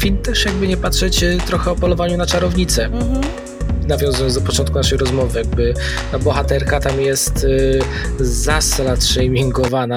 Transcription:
Already playing: A#3 C#4 F4 G#4
0.03 F#1 A#4, kick
0.26 G#4, open hi-hat
0.40 C#2 G#4, closed hi-hat
0.49 clap
0.63 kick
0.71 A#1, open hi-hat
0.86 F#1, closed hi-hat
1.09 closed hi-hat
1.17 kick, cross-stick, open hi-hat
1.31 closed hi-hat
1.40 clap, open hi-hat
1.54 kick, closed hi-hat
1.63 cross-stick, open hi-hat
1.77 C#2, closed hi-hat
1.86 G#1 B3 F#4 A#4, kick
2.09 C#5, open hi-hat
2.23 D#2, closed hi-hat
2.32 clap
2.46 kick
2.55 B1, cross-stick, open hi-hat
2.69 G#1, closed hi-hat
2.78 C#5
3.01 C#5, kick, open hi-hat
3.15 C#5, closed hi-hat
3.24 clap
3.38 cross-stick, closed hi-hat
3.46 open hi-hat
3.61 G#1, cross-stick, closed hi-hat
3.69 D#2 F4 F#4 A#4, kick
3.92 D#5, open hi-hat
4.06 A#1 D#5, closed hi-hat
4.15 clap
4.29 kick
4.38 F#2, open hi-hat
4.52 D#2, closed hi-hat
4.61 C#5
4.75 C#5
4.84 kick, cross-stick, open hi-hat
4.98 closed hi-hat
5.07 clap, open hi-hat
5.21 kick, closed hi-hat
5.30 B3 D#4 A#4, cross-stick, open hi-hat
5.44 C#2, closed hi-hat
5.53 C#2, kick
5.75 C#5, open hi-hat
5.90 G#1, closed hi-hat
5.98 clap
6.12 kick
6.21 F#2, open hi-hat
6.35 C#2, closed hi-hat
6.44 C#5
6.67 C#5, kick, open hi-hat
6.81 closed hi-hat
6.90 clap
7.04 cross-stick, closed hi-hat
7.13 A#3 C#4 F4 G#4, open hi-hat
7.27 F#1, cross-stick, closed hi-hat
7.36 F#1 A#4, kick
7.59 G#4, open hi-hat
7.73 C#2 G#4, closed hi-hat
7.81 clap
7.96 kick
8.04 A#1, cross-stick, open hi-hat
8.19 F#1, closed hi-hat
8.50 kick, cross-stick, open hi-hat
8.64 closed hi-hat
8.73 clap, open hi-hat
8.87 kick, closed hi-hat
8.96 F#1, cross-stick, open hi-hat
9.10 C#2, closed hi-hat
9.19 G#1 F#3 B3 C#4 A#4, kick
9.42 C#5, open hi-hat
9.56 D#2, closed hi-hat
9.65 B3 F#4 A#4 C#5, clap

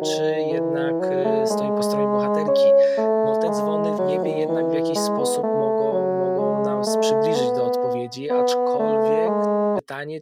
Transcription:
0.01 D#3
0.51 E3
1.00 F#3
1.25 A3
1.50 G#3
2.48 C#4
2.98 A3
3.48 G#3
3.98 F#3
4.23 D#3
4.49 E3
4.95 G#3
5.19 B3
5.43 A3
5.92 F#3
6.39 G#3
6.87 A3
7.36 B3
8.30 B3
8.79 A3
9.27 G#3

